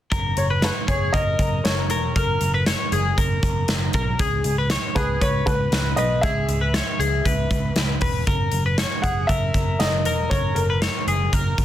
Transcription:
0.12 F#1 A#4, kick, closed hi-hat
0.37 F#1 C#5, closed hi-hat
0.51 B4
0.62 B4 C#5, snare, closed hi-hat
0.88 F#1 G#4 C#5, kick, closed hi-hat
1.12 F#1 A#4 D#5, kick, closed hi-hat
1.39 F#1, kick, closed hi-hat
1.64 F#1 C#5, snare, closed hi-hat
1.90 E1 A#4, closed hi-hat
2.16 F#1 A#4, kick, closed hi-hat
2.41 F#1, closed hi-hat
2.54 B4
2.66 C#5, snare, closed hi-hat
2.92 F#1 G#4, closed hi-hat
3.18 F#1 A#4, kick, closed hi-hat
3.43 F#1, kick, closed hi-hat
3.68 F#1, snare, closed hi-hat
3.93 B1 A#4, kick, closed hi-hat
4.19 C#2 G#4, kick, closed hi-hat
4.44 C#2, closed hi-hat
4.58 B4
4.70 C#5, snare, closed hi-hat
4.95 C#2 G#4 B4, kick, closed hi-hat
5.21 C#2 B4 C#5, kick, closed hi-hat
5.46 C#2 B4, kick, closed hi-hat
5.72 C#2, snare, closed hi-hat
5.96 B1 B4 D#5, closed hi-hat
6.21 C#2 G#4 E5, kick, closed hi-hat
6.48 C#2, closed hi-hat
6.61 B4
6.74 C#5, snare, closed hi-hat
6.99 C#2 G#4, closed hi-hat
7.25 C#2 B4, kick, closed hi-hat
7.50 C#2, kick, closed hi-hat
7.76 C#2, snare, closed hi-hat
8.01 E1 B4, kick, open hi-hat
8.27 F#1 A#4, kick, closed hi-hat
8.52 F#1, closed hi-hat
8.66 B4
8.78 C#5, snare, closed hi-hat
9.02 F#1 G#4 F#5, kick, closed hi-hat
9.27 F#1 A#4 E5, kick, closed hi-hat
9.54 F#1, kick, closed hi-hat
9.79 F#1 D#5, snare, closed hi-hat
10.05 E1 A#4, closed hi-hat
10.30 F#1 A#4 C#5, kick, closed hi-hat
10.55 F#1 A#4, closed hi-hat
10.70 B4
10.82 C#5, snare, closed hi-hat
11.07 F#1 G#4, closed hi-hat
11.33 F#1 A#4, kick, closed hi-hat
11.58 F#1, kick, closed hi-hat

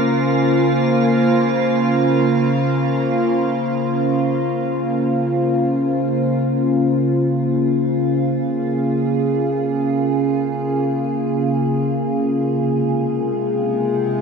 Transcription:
Already playing: C#3 A#3 F4 C5
7.26 G#4
12.44 C3
12.59 G#3

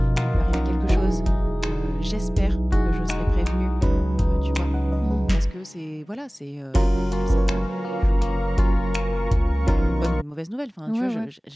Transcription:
Already playing: B2 F3 A#3 C#4 D#4 F4 A#4 D#5
0.16 A#3 D#4 F4 F#5, finger snap, closed hi-hat
0.34 B1, kick
0.52 F3 C#4 D#4 A#4 F#5, finger snap, closed hi-hat
0.89 E1 E3 F#3 D#4 E4 F#4, kick, closed hi-hat
0.97 G#4
1.26 E1 D#4, kick, closed hi-hat
1.63 finger snap, closed hi-hat
2.36 B1, kick, closed hi-hat
2.72 E1 F#3 D#4 E4 F#4 G#4, kick, closed hi-hat
3.09 G#3 D#4 F#4, finger snap, closed hi-hat
3.27 B1, kick
3.46 D#4, finger snap, closed hi-hat
3.81 C#2 C#3 F#3 C#4 D#4 B4, kick, closed hi-hat
4.19 C#2 D#4, kick, closed hi-hat
4.55 finger snap, closed hi-hat
4.74 D#5 F#5
4.92 B4 D#5
5.11 G#4 B4
5.29 kick, snare
6.74 F#1 F#3 C#4 F4 A#4 F5 A#5 C#6, kick, closed hi-hat, crash
7.12 A#3 C#4 F4, closed hi-hat
7.29 F#1 F#3 C#4 F4 B4, kick
7.38 C#5
7.48 C#4, finger snap, closed hi-hat
7.85 A#3
8.03 F#1, kick
8.21 A#3, closed hi-hat
8.57 F#1 F#3 A#3 C#4 F4 A#4, kick, closed hi-hat
8.94 finger snap, closed hi-hat
9.31 C#2, kick, closed hi-hat
9.67 B1 B2 F3 C#4 D#4 F4 A#4 D#5 F5, kick, closed hi-hat
10.04 A#3 D#4 F4, closed hi-hat

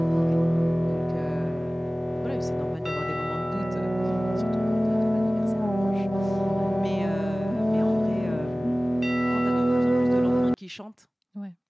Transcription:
Already playing: E2 B2 E3 D5
2.75 E2 B2
2.86 E5
3.52 F#3
4.39 A3
5.55 G3
6.10 G3
7.51 B3
7.55 A3
8.61 B3
9.02 E5

